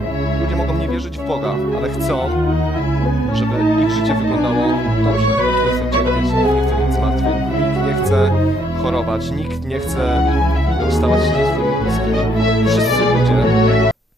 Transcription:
<<
  \new Staff \with { instrumentName = "Violin section" } { \time 2/4 \key cis \minor \tempo 4 = 113 cis''4. r8 | e''4 e''4 | fis''4 gis''4 | a''4 a''4 |
gis''4 cis''4 | dis''4 e''4 | ges''2 | e''4 bis'4 |
cis''4. b'8 | cis''8 fis''8 gis''8 e''16 fis''16 | eis''8 ees''8 e''8 b'8 | cis''8 dis''8 e''8 cis''16 dis''16 |
d''8 b'8 cis''8 e''8 | }
  \new Staff \with { instrumentName = "Violin section" } { \time 2/4 \key cis \minor e''4. b'8 | cis''8 fis''8 gis''8 e''16 fis''16 | eis''8 dis''8 e''8 b'8 | cis''8 dis''8 e''8 cis''16 dis''16 |
d''8 dis''16 e''8. cis'''8 | b''8 b''8 cis'''16 b''8 a''16 | gis''8 r4 ees''8 | e''8 fis''8 gis''8 dis''8 |
e''4 r4 | r4 e'4 | gis'2 | fis'4 e'4 |
gis'4 fis'4 | }
  \new Staff \with { instrumentName = "Viola section" } { \time 2/4 \key cis \minor << { e'4. b8 | cis'8 fis'8 gis'8 e'16 fis'16 | eis'8 dis'8 e'8 b8 | cis'8 dis'8 e'8 cis'16 dis'16 |
d'8 dis'16 e'8. cis''8 | b'8 b'8 cis''16 b'8 a'16 | gis'8 r4 ees'8 | e'8 fis'8 gis'8 dis'8 |
e'4 r4 | e'2 | ges'4 gis'4 | a'2 |
gis'4 a'4 | } \\ { gis4. r8 | r2 | r2 | r2 |
r2 | r2 | r2 | r2 |
r2 | cis16 e16 gis16 e16 cis16 e16 gis16 e16 | c16 ees16 ges16 c'16 cis16 e16 gis16 cis'16 | e16 a16 cis'16 e'16 cis'16 a16 e16 a16 |
d16 gis16 b16 d'16 e16 a16 cis'16 e'16 | } >> }
  \new Staff \with { instrumentName = "Cello section" } { \clef bass \time 2/4 \key cis \minor cis4. r8 | cis2 | dis4 cis4 | a,2 |
b,4 a,4 | b,2 | c2 | cis4 fis,4 |
e,4. r8 | cis2 | ees4 cis4 | a,2 |
b,4 a,4 | }
  \new Staff \with { instrumentName = "Double bass section" } { \clef bass \time 2/4 \key cis \minor cis,4. r8 | cis,2 | dis,4 cis,4 | a,,2 |
b,,4 a,,4 | b,,2 | c,2 | cis,4 fis,,4 |
e,,4. r8 | cis,2 | ees,4 cis,4 | a,,2 |
b,,4 a,,4 | }
>>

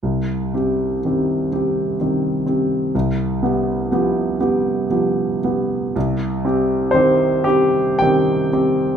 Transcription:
\new Staff \with { instrumentName = "Grand piano" } { \time 3/4 \key c \minor \tempo 4 = 60 << { r2. | r2. | r4 c''8 g'8 g''4 | } \\ { c,8 <c' g'>8 <ees c' g'>8 <c' g'>8 <ees c' g'>8 <c' g'>8 | c,8 <b g'>8 <f b g'>8 <b g'>8 <f b g'>8 <b g'>8 | c,8 <c' g'>8 <ees c' g'>8 c'8 <ees c' g'>8 <c' g'>8 | } >> }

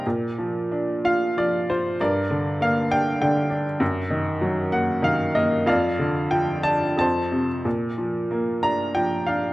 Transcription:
<<
  \new Staff \with { instrumentName = "Upright piano" } { \time 3/4 \key bes \major \tempo 4 = 94 << { r4. f''8 d''8 c''8 | d''4 f''8 g''8 g''8. r16 | r4. ges''8 f''8 ees''8 | f''4 g''8 a''8 a''8. r16 |
r4. bes''8 g''8 f''8 | } \\ { r2. | bes'4. r4. | r2. | d''4. r8 c''4 |
r2. | } >> }
  \new Staff \with { instrumentName = "Upright piano" } { \clef bass \time 3/4 \key bes \major bes,8 f8 d'8 f'8 f8 f'8 | g,8 d8 bes8 d'8 d8 d'8 | ges,8 ees8 ges8 bes8 ees8 bes8 | f,8 d8 f8 d'8 f,8 c8 |
bes,8 f8 bes8 d'8 f8 d'8 | }
>>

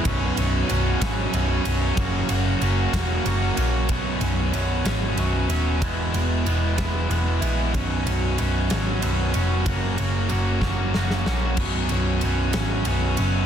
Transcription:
<<
  \new Staff \with { instrumentName = "Distorted electric guitar" } { \clef bass \time 6/8 \key fis \mixolydian \tempo 4. = 62 <b,, fis, b, fis cis'>8 <b, fis cis'>8 <fis, b, fis cis'>8 <b,, fis, b, fis cis'>8 <fis, b, fis cis'>4 | <fis, cis fis ais cis' fis'>8 <fis ais cis' fis'>8 <fis ais cis' fis'>8 <fis, cis fis ais cis' fis'>8 <fis ais cis' fis'>4 | <b,, fis, b, fis cis'>8 <b, fis cis'>8 <fis, b, fis cis'>8 <b, fis cis'>8 <fis, b, fis cis'>8 <b, fis cis'>8 | <e, b, e gis b e'>8 <e gis b e'>8 <e gis b e'>8 <e gis b e'>8 <e gis b e'>8 <e gis b e'>8 |
<b,, fis, b, fis cis'>8 <b, fis cis'>8 <fis, b, fis cis'>8 <b, fis cis'>8 <fis, b, fis cis'>8 <b, fis cis'>8 | <fis, cis fis ais cis' fis'>8 <fis ais cis' fis'>8 <fis ais cis' fis'>8 <fis ais cis' fis'>8 <fis ais cis' fis'>8 <fis ais cis' fis'>8 | <b,, fis, b, fis cis'>8 <b, fis cis'>8 <fis, b, fis cis'>8 <b, fis cis'>8 <fis, b, fis cis'>8 <b, fis cis'>8 | }
  \new Staff \with { instrumentName = "Overdriven electric guitar" } { \clef bass \time 6/8 \key fis \mixolydian <b,, fis, b, fis cis'>8 <b, fis cis'>8 <fis, b, fis cis'>8 <b, fis cis'>8 <fis, b, fis cis'>8 <b, fis cis'>8 | <fis, cis fis ais cis' fis'>8 <fis ais cis' fis'>8 <fis ais cis' fis'>8 <fis ais cis' fis'>8 <fis ais cis' fis'>8 <fis ais cis' fis'>8 | <b,, fis, b, fis cis'>8 <b, fis cis'>8 <fis, b, fis cis'>8 <b, fis cis'>8 <fis, b, fis cis'>8 <b, fis cis'>8 | <e, b, e gis b e'>8 <e gis b e'>8 <e gis b e'>8 <e gis b e'>8 <e gis b e'>8 <e gis b e'>8 |
<b,, fis, b, fis cis'>8 <b, fis cis'>8 <fis, b, fis cis'>8 <b, fis cis'>8 <fis, b, fis cis'>8 <b, fis cis'>8 | <fis, cis fis ais cis' fis'>8 <fis ais cis' fis'>8 <fis ais cis' fis'>8 <fis ais cis' fis'>8 <fis ais cis' fis'>8 <fis ais cis' fis'>8 | <b,, fis, b, fis cis'>8 <b, fis cis'>8 <fis, b, fis cis'>8 <b, fis cis'>8 <fis, b, fis cis'>8 <b, fis cis'>8 | }
  \new Staff \with { instrumentName = "Picked electric bass" } { \clef bass \time 6/8 \key fis \mixolydian b,,,8 b,,,8 b,,,8 gis,,8 b,,,8 b,,,8 | fis,,8 fis,,8 fis,,8 e,,8 fis,,8 ais,,8 | b,,,8 b,,,8 b,,,8 gis,,8 b,,,8 dis,,8 | e,,8 e,,8 e,,8 e,,8 e,,8 ais,,8 |
b,,,8 b,,,8 b,,,8 gis,,8 b,,,8 eis,,8 | fis,,8 fis,,8 fis,,8 fis,,8 fis,,8 ais,,8 | b,,,8 b,,,8 b,,,8 gis,,8 b,,,8 fis,,8 | }
  \new DrumStaff \with { instrumentName = "Drums" } \drummode { \time 6/8 <bd cymr>8 cymr8 cymr8 <bd cymr sn>8 cymr8 cymr8 | <bd cymr>8 cymr8 cymr8 <bd cymr sn>8 cymr8 cymr8 | <bd cymr>8 cymr8 cymr8 <cymr sn>8 cymr8 cymr8 | <bd cymr>8 cymr8 cymr8 <bd cymr sn>8 cymr8 cymr8 |
<bd cymr>8 cymr8 cymr8 <cymr sn>8 cymr8 cymr8 | <bd cymr>8 cymr8 cymr8 <bd sn>8 sn16 sn16 sn8 | <cymc bd>8 cymr8 cymr8 <cymr sn>8 cymr8 cymr8 | }
>>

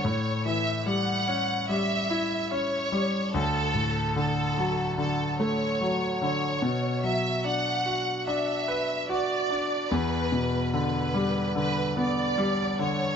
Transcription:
<<
  \new Staff \with { instrumentName = "Violin section" } { \time 4/4 \key b \minor \tempo 4 = 73 cis''8 e''8 fis''4 e''4 cis''4 | a'4 a'4 a'8 cis''4 cis''8~ | cis''8 e''8 fis''4 e''4 d''4 | b'4 b'4 b'8 d''4 cis''8 | }
  \new Staff \with { instrumentName = "Grand piano" } { \clef bass \time 4/4 \key b \minor a,8 e8 g8 cis'8 g8 e'8 cis'8 g8 | d,8 a,8 d8 fis8 d8 a8 fis8 d8 | b,8 fis8 d'8 fis'8 d'8 b'8 fis'8 d'8 | e,8 b,8 d8 g8 d8 b8 g8 d8 | }
>>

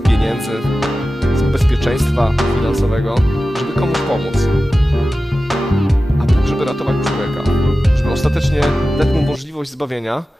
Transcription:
<<
  \new Staff \with { instrumentName = "Lead electric guitar" } { \time 4/4 \key f \dorian \tempo 4 = 77 aes'4 bes'4 aes'8 f'4 r8 | g'4 bes'4 aes'8 f'4 r8 | g'4 aes'4 c''4 d''4 | }
  \new Staff \with { instrumentName = "Electric grand piano" } { \time 4/4 \key f \dorian <aes c' d' f' g''>8. <aes c' d' f' aes'>8. <aes c' d' f' g'>16 r8 <aes c' d' f' g'>16 r8 <g bes d' f' g'>4 | <g bes d' f' g'>8. <g bes d' f' bes'>8. <g bes d' f' g'>16 r8 <g bes d' f' g'>16 r8 <g bes d' f' g'>4 | <aes c' d' f' g'>8. <aes c' d' f' aes'>8. <aes c' d' f' g'>16 r8 <aes c' d' f' g'>16 r8 <aes c' d' f' g'>4 | }
  \new Staff \with { instrumentName = "Fingered electric bass" } { \clef bass \time 4/4 \key f \dorian f,,16 r4 r16 f,,4 d,16 f,,8. g,,16 r16 | g,,16 r4 r16 g,,8 d,8 bes,,16 r8 g,16 r16 d,16 | f,,16 r4 r16 f,,4 d,16 f,,8. c,16 r16 | }
  \new DrumStaff \with { instrumentName = "Drums" } \drummode { \time 4/4 <cgho hh bd>16 cgho16 hh16 cgho16 <hc cgho hh>16 cgho16 hh16 cgho16 <cgho hh bd>16 cgho16 hh16 cgho16 <hc cgho hh>16 cgho16 hh16 cgho16 | <cgho hh bd>16 cgho16 <hc hh>16 cgho16 <hc cgho hh>16 cgho16 hh16 cgho16 <cgho hh bd>16 cgho16 hh16 cgho16 <hc cgho hh>16 cgho16 <hh bd>16 cgho16 | <cgho hh bd>16 cgho16 hh16 cgho16 <hc cgho hh>16 cgho16 hh16 cgho16 <cgho hh bd>16 cgho16 hh16 cgho16 <hc cgho hh>16 cgho16 hh16 cgho16 | }
>>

